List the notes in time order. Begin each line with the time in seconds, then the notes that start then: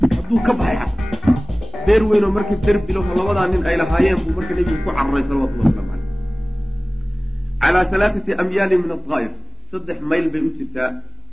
0.10 A#1, muted clean electric guitar stroke, snare, muted conga
0.23 muted clean electric guitar stroke, muted conga
0.36 E1 G#3 A#3 D#4 G4, snare, closed hi-hat, high conga
0.48 muted clean electric guitar stroke, snare, closed hi-hat
0.60 F1 G#3 A#3 D#4 G4, kick, closed hi-hat, muted conga, low conga
0.73 muted clean electric guitar stroke, snare, muted conga
0.85 muted clean electric guitar stroke, kick, closed hi-hat
0.98 F2 G#3 A#3 D#4 G4, kick, closed hi-hat, high conga
1.11 F2, muted clean electric guitar stroke, snare, muted conga
1.23 F2 G#3 A#3 D#4 G4, closed hi-hat, muted conga, high conga
1.36 muted clean electric guitar stroke, closed hi-hat, low conga
1.49 A#1, muted clean electric guitar stroke, kick, snare, closed hi-hat
1.61 muted clean electric guitar stroke, closed hi-hat, muted conga
1.74 G#3 A#3 D#4 G4, closed hi-hat, muted conga
1.86 A#1, muted clean electric guitar stroke, kick, open hi-hat
2.00 muted clean electric guitar stroke, closed hi-hat, high conga
2.12 G#1, snare, muted conga
2.24 G#1, muted clean electric guitar stroke, closed hi-hat, muted conga
2.37 G#3 A#3 D#4 G4, closed hi-hat, high conga
2.50 E1, muted clean electric guitar stroke, closed hi-hat
2.63 F1 G#3 A#3 D#4 G4, kick, closed hi-hat, muted conga, low conga
2.76 muted clean electric guitar stroke
2.89 muted clean electric guitar stroke, kick, closed hi-hat
3.01 F2 G#3 A#3 D#4 G4, kick, closed hi-hat, high conga
3.14 F2, muted clean electric guitar stroke, snare, muted conga
3.26 F2 G#3 A#3 D#4 G4, muted conga, high conga
3.39 muted clean electric guitar stroke, closed hi-hat, low conga
3.52 C2, muted clean electric guitar stroke, kick, snare, closed hi-hat
3.63 G#1, muted clean electric guitar stroke, closed hi-hat, muted conga
3.78 G#3 A#3 D#4 G4, closed hi-hat, muted conga
3.90 A#1, muted clean electric guitar stroke, kick, snare, open hi-hat
4.03 C2, muted clean electric guitar stroke, closed hi-hat, high conga
4.16 G#1, snare, muted conga
4.28 C2, muted clean electric guitar stroke, kick, closed hi-hat
4.41 G#3 A#3 D#4 G4, snare, closed hi-hat, high conga
4.53 A#1, muted clean electric guitar stroke, snare, closed hi-hat
4.66 F1 G#3 A#3 D#4, kick, snare, high conga
4.71 G4